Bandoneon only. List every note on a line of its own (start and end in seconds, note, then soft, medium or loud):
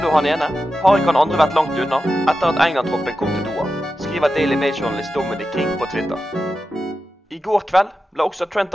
0.00 0.12 E5 medium
0.00 0.15 G#5 medium
0.14 0.30 D5 medium
0.14 0.32 F#5 medium
0.34 0.50 F#5 medium
0.34 0.51 A5 medium
0.54 0.61 D5 medium
0.54 0.63 F#5 medium
0.71 0.79 C#5 medium
0.71 0.81 E5 medium
0.90 1.07 C#5 medium
0.90 1.08 F5 loud
1.09 1.18 F5 medium
1.09 1.19 G#5 medium
1.30 1.47 C#5 medium
1.30 1.48 F5 medium
1.49 1.66 F5 medium
1.49 1.68 G#5 medium
1.69 1.86 C#5 medium
1.69 1.85 F5 medium
1.87 2.05 F5 medium
1.87 2.06 G#5 medium
2.06 2.24 F#5 medium
2.06 2.25 A5 medium
2.26 2.44 A5 medium
2.26 2.46 C#6 medium
2.46 2.63 F#5 medium
2.46 2.64 A5 medium
2.63 2.72 E5 medium
2.63 2.74 G#5 medium
2.84 3.02 C#5 medium
2.84 3.01 F#5 medium
3.03 3.11 F#5 medium
3.03 3.14 A5 medium
3.24 3.41 D5 medium
3.24 3.42 F#5 medium
3.44 3.61 C#5 medium
3.44 3.62 E5 medium
3.63 3.80 B4 medium
3.63 3.80 D5 medium
3.81 3.90 D5 medium
3.81 3.91 F#5 medium
4.02 4.19 B4 medium
4.02 4.21 D5 medium
4.23 4.74 G#4 medium
4.23 4.75 C#5 medium
4.81 5.15 F5 medium
4.81 5.15 G#5 medium
5.18 5.34 C#5 medium
5.18 5.37 F5 medium
5.38 5.54 A4 medium
5.38 5.56 C#5 medium
5.57 5.73 C#5 medium
5.57 5.75 F#5 loud
5.77 5.93 F#5 medium
5.77 5.96 A5 medium
5.96 6.04 E5 medium
5.96 6.05 G#5 medium
6.15 6.32 D5 medium
6.15 6.32 F#5 medium
6.34 6.51 C#5 medium
6.34 6.54 E5 medium
6.54 6.63 B4 soft
6.54 6.63 D5 medium
6.75 6.91 F#5 medium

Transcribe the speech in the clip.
du han ene, har ikke han andre vært langt unna etter at England-troppen kom til Doha, skriver Daily Mail-journalist Dominic King på Twitter. I går kveld la også Trent